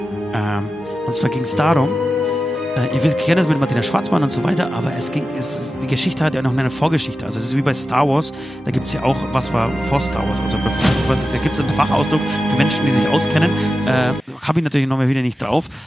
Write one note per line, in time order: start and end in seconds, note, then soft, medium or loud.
0.00 0.13 C2 soft
0.00 0.13 G2 soft
0.00 0.10 G#3 medium
0.00 0.10 D#4 medium
0.00 0.13 D#4 soft
0.00 0.11 F4 medium
0.00 0.13 G4 soft
0.00 0.13 D#5 soft
0.00 0.81 D#5 soft
0.10 1.48 G#2 soft
0.10 0.81 G#3 medium
0.10 0.81 D#4 soft
0.10 0.81 G#4 medium
0.10 2.18 G#4 soft
0.10 0.81 G#5 medium
0.47 1.03 D#3 soft
0.82 1.51 A#3 medium
0.82 1.17 D#4 soft
0.82 1.13 G#4 soft
0.82 1.52 A#4 medium
0.82 1.14 D#5 soft
0.82 2.19 D#5 medium
0.82 1.52 A#5 medium
1.17 1.73 D#4 soft
1.17 1.52 F4 medium
1.51 2.87 G#2 soft
1.51 2.56 B3 medium
1.51 1.87 D#4 medium
1.51 2.57 B4 loud
1.51 2.56 B5 medium
1.86 2.21 D3 medium
1.86 2.42 D#3 soft
2.21 2.91 D#4 medium
2.21 2.89 G#4 medium
2.21 2.53 G#4 soft
2.21 2.89 D#5 soft
2.21 2.53 D#5 soft
2.56 2.91 D#4 soft
2.56 2.91 D#4 medium
2.56 2.91 D#5 medium
2.56 2.91 D#6 medium
2.90 4.25 F2 soft
2.90 4.25 C4 medium
2.90 3.42 C4 medium
2.90 4.25 G#4 medium
2.90 3.42 C5 medium
2.90 4.25 F5 medium
2.90 3.43 C6 medium
3.25 3.80 C3 soft
3.42 3.60 A#3 medium
3.42 3.60 A#4 medium
3.42 3.60 A#5 medium
3.60 3.77 G#3 medium
3.60 3.77 G#4 medium
3.60 3.91 G#4 soft
3.60 3.91 C5 soft
3.60 3.77 G#5 medium
3.77 3.95 G3 medium
3.77 3.95 G4 medium
3.77 3.95 G5 medium
3.94 4.29 G#3 medium
3.94 4.50 F4 soft
3.94 4.29 G#4 medium
3.94 4.28 G#5 medium
4.28 5.68 F2 soft
4.28 4.99 F3 medium
4.28 5.69 C4 medium
4.28 5.01 F4 medium
4.28 5.69 G#4 medium
4.28 4.99 F5 medium
4.28 5.69 F5 medium
4.65 5.22 C3 soft
5.00 5.73 D3 medium
5.00 5.73 D4 medium
5.00 5.33 G#4 soft
5.00 5.33 C5 soft
5.00 5.72 D5 medium
5.38 5.73 F4 soft
5.71 7.19 C2 soft
5.71 8.31 C3 soft
5.71 8.34 C4 medium
5.71 8.47 C4 soft
5.71 8.48 G4 soft
5.71 8.31 C5 soft
5.71 6.38 D#5 soft
6.10 6.70 G2 soft
6.47 6.81 G4 soft
6.47 6.81 C5 soft
6.47 7.18 D#5 medium
6.86 7.45 D#4 soft
7.22 8.68 C2 soft
7.22 7.97 F5 medium
7.60 8.20 G2 soft
7.97 8.32 G4 soft
7.97 8.32 C5 soft
7.97 8.72 G5 soft
8.36 8.73 D#4 soft
8.72 11.52 C2 medium
8.72 10.11 C2 medium
8.72 9.75 C3 medium
8.72 14.20 D#3 medium
8.72 9.40 D#3 medium
8.72 11.52 C4 medium
8.72 11.52 D#4 medium
8.72 14.20 D#4 medium
8.72 11.52 C5 soft
8.72 9.45 D#5 medium
8.72 9.40 D#6 medium
9.09 9.66 G2 soft
9.44 10.15 F3 medium
9.44 9.76 G4 soft
9.44 9.76 C5 medium
9.44 10.16 F5 medium
9.44 10.15 F6 medium
9.79 10.36 D#4 soft
10.14 11.52 C2 medium
10.14 11.21 G3 medium
10.14 11.22 G5 medium
10.14 11.21 G6 loud
10.50 11.07 G2 soft
10.86 11.18 G4 medium
10.86 11.18 C5 medium
11.21 14.20 G#3 medium
11.21 11.56 D#4 soft
11.21 14.05 G#5 loud
11.21 14.20 G#6 loud
11.56 14.20 G#1 medium
11.56 12.90 G#2 medium
11.56 14.20 B3 medium
11.56 14.20 G#4 medium
11.56 14.20 B4 medium
11.91 12.46 D#3 medium
12.26 12.57 G#4 medium
12.26 12.57 B4 medium
12.60 13.15 D#4 medium
12.95 14.20 G#2 medium
13.29 13.84 D#3 medium
13.64 13.94 G#4 medium
13.64 13.94 B4 medium
13.97 14.20 D#4 medium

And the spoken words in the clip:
Ähm, und zwar ging es darum, äh, ihr kennt das mit Martina Schwarzmann und so weiter, aber es ging, es, die Geschichte hat ja noch eine Vorgeschichte. Also es ist wie bei Star Wars, da gibt es ja auch, was war vor Star Wars. Also bevor, was, da gibt es einen Fachausdruck für Menschen, die sich auskennen. Äh, Habe ich natürlich noch mal wieder nicht drauf.